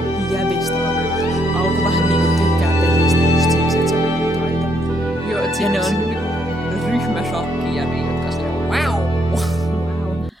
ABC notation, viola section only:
X:1
M:4/4
L:1/8
Q:1/4=93
K:Em
V:1 name="Viola section"
G2 B A G A B G | B A4- A G B- | B2 A B3 A2 | A6- A z |]